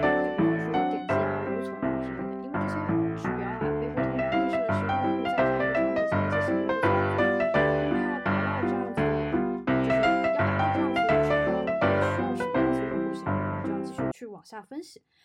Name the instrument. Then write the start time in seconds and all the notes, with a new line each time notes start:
upright piano
0.03 F#3 C4 D4 F#4 A4 D5
0.38 A1 A2
0.74 F#3 C4 D4 F#5
1.09 G1 G2 G4 C5 E5
1.46 G3 C4
1.82 C2 C3
2.19 G3 C4
2.54 G1 G2
2.89 A1 A2
3.24 B1 B2
3.61 D2 D3
3.97 C2 C3
4.19 E5
4.32 G3 C4 E4 F5
4.53 E5
4.69 G1 G2
4.89 G5
5.04 G3 C4 E4
5.25 F5
5.38 C2 C3 G4 C5 E5
5.60 D5
5.75 G3 C4 E4 E5
5.96 D#5
6.12 G1 G2
6.32 D5
6.47 G3 C4 E4
6.69 C5
6.83 G1 G2 F4 G4 B4
7.18 G3 B3 F4 D5
7.40 E5
7.54 D2 D3 G4 B4 D5
7.91 G3 B3 F4
8.26 G1 G2
8.62 G3 B3 F4
8.97 D2 D3
9.32 G3 B3 F4
9.67 C2 C3
9.90 E5
10.03 G3 C4 E4 F5
10.24 E5
10.39 G1 G2
10.59 G5
10.74 G3 C4 E4
10.96 F5
11.09 D2 D3 E5
11.30 D5
11.46 F#3 A3 C4
11.67 E5
11.81 G1 G2 G4 B4 D5
12.02 C5
12.17 F3 G3 B3
12.40 B4
12.54 C2 C3 E4 G4 C5
12.91 E3 G3 C4
13.26 G1 G2
13.63 E3 G3 C4
13.98 C2 C3